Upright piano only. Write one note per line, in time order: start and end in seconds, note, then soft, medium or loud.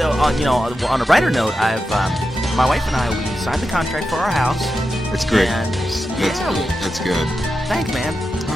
0.12 0.24 F#3 medium
0.12 0.25 F#4 medium
0.12 0.25 A4 medium
0.27 0.37 F#4 loud
0.27 0.37 A4 loud
0.27 0.37 B4 loud
0.42 0.51 F#4 loud
0.42 0.52 A4 medium
0.42 0.51 B4 loud
1.17 1.26 F#4 medium
1.17 1.26 A4 medium
1.17 1.26 B4 loud
1.62 1.74 G3 medium
1.62 1.74 G4 medium
1.62 1.74 B4 medium
1.77 1.89 G3 medium
1.77 1.89 G4 medium
1.77 1.89 B4 medium
1.92 2.16 E3 medium
1.92 2.16 E4 medium
1.92 2.16 E5 medium
2.21 2.46 G3 medium
2.21 2.46 G4 medium
2.21 2.46 B4 medium
2.51 2.63 F#3 medium
2.51 2.63 F#4 medium
2.51 2.64 A4 medium
2.66 2.90 D#3 medium
2.66 2.91 D#4 medium
2.66 2.91 D#5 medium
2.95 3.08 F#3 medium
2.95 3.08 F#4 medium
2.95 3.08 A4 medium
3.11 3.23 D#3 loud
3.11 3.23 D#4 medium
3.11 3.23 D#5 medium
3.25 3.38 F#3 medium
3.25 3.38 F#4 medium
3.25 3.38 A4 medium
3.40 3.65 F#3 medium
3.40 3.65 F#4 medium
3.40 3.65 A4 medium
3.70 3.95 E3 medium
3.70 3.95 E4 loud
3.70 3.95 E5 loud
4.00 4.13 G3 medium
4.00 4.13 G4 medium
4.00 4.13 B4 medium
4.16 4.28 G3 medium
4.16 4.28 G4 medium
4.16 4.28 B4 medium
4.31 4.55 E3 loud
4.31 4.55 E4 medium
4.31 4.55 E5 medium
4.60 4.85 G3 medium
4.60 4.85 G4 medium
4.60 4.85 B4 medium
4.90 5.02 F#3 medium
4.90 5.02 F#4 medium
4.90 5.03 A4 medium
5.05 5.29 D#3 medium
5.05 5.30 D#4 medium
5.05 5.30 D#5 medium
5.35 5.47 F#3 medium
5.35 5.47 F#4 medium
5.35 5.47 A4 medium
5.50 5.62 D#3 medium
5.50 5.62 D#4 medium
5.50 5.62 D#5 medium
5.65 5.77 F#3 medium
5.65 5.77 F#4 medium
5.65 5.77 A4 medium
5.79 6.03 F#3 medium
5.79 6.04 F#4 medium
5.79 6.04 A4 medium
6.09 6.34 E3 medium
6.09 6.34 E4 medium
6.09 6.34 E5 medium
6.39 6.51 G3 medium
6.39 6.52 G4 medium
6.39 6.52 B4 medium
6.54 6.66 G3 medium
6.54 6.67 G4 medium
6.54 6.67 B4 medium
6.69 6.93 E3 medium
6.69 6.94 E4 medium
6.69 6.94 E5 medium
6.99 7.24 G3 medium
6.99 7.24 G4 medium
6.99 7.24 B4 medium
7.29 7.41 F#3 medium
7.29 7.41 F#4 medium
7.29 7.41 A4 medium
7.44 7.68 D#3 medium
7.44 7.68 D#4 medium
7.44 7.69 D#5 medium
7.73 7.86 F#3 medium
7.73 7.86 F#4 medium
7.73 7.86 A4 medium
7.88 8.00 D#3 medium
7.88 8.01 D#4 medium
7.88 8.01 D#5 medium
8.03 8.15 F#3 medium
8.03 8.16 F#4 medium
8.03 8.16 A4 medium
8.18 8.43 F#3 medium
8.18 8.43 F#4 medium
8.18 8.43 A4 medium
8.48 8.53 E3 loud
8.48 8.53 E4 medium
8.48 8.53 E5 loud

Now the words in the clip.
uh, uh, you know, on a writer note, I've um, my wife and I we signed the contract for our house. That's great. And That's yeah, good. That's good. thanks, man. All